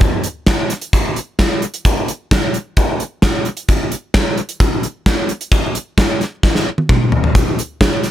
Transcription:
0.00 kick, closed hi-hat
0.24 closed hi-hat
0.47 kick, snare, closed hi-hat
0.70 snare, closed hi-hat
0.82 closed hi-hat
0.93 kick, closed hi-hat
1.16 closed hi-hat
1.39 kick, snare, closed hi-hat
1.62 closed hi-hat
1.74 closed hi-hat
1.85 kick, closed hi-hat
2.08 closed hi-hat
2.31 kick, snare, closed hi-hat
2.54 closed hi-hat
2.77 kick, closed hi-hat
3.00 closed hi-hat
3.22 kick, snare, closed hi-hat
3.45 closed hi-hat
3.57 closed hi-hat
3.68 kick, closed hi-hat
3.92 closed hi-hat
4.14 kick, snare, closed hi-hat
4.37 closed hi-hat
4.49 closed hi-hat
4.60 kick, closed hi-hat
4.83 closed hi-hat
5.06 kick, snare, closed hi-hat
5.29 closed hi-hat
5.41 closed hi-hat
5.52 kick, closed hi-hat
5.75 closed hi-hat
5.98 kick, snare, closed hi-hat
6.21 snare, closed hi-hat
6.43 kick, snare
6.55 snare
6.78 high tom
6.89 kick, mid tom
7.12 floor tom
7.24 floor tom
7.35 kick, closed hi-hat
7.59 closed hi-hat
7.81 kick, snare, closed hi-hat
8.04 snare, closed hi-hat

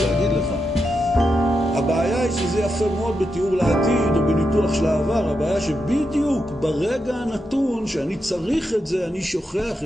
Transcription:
Already playing: A#1 C4 D4 F4 G#4 D5
0.37 D2
0.75 E2, snare
0.85 F5
1.14 D#2 A#3 C#4 F4 G4, brush sweep
1.20 G5
2.37 brush sweep, snare, hi-hat pedal
3.61 D2 D3
3.65 D2 C4 E4 D5
3.70 F4 G4

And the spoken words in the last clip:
להגיד לך. הבעיה היא שזה יפה מאוד בתיאור לעתיד או בניתוח של העבר, הבעיה שבדיוק ברגע הנתון שאני צריך את זה, אני שוכח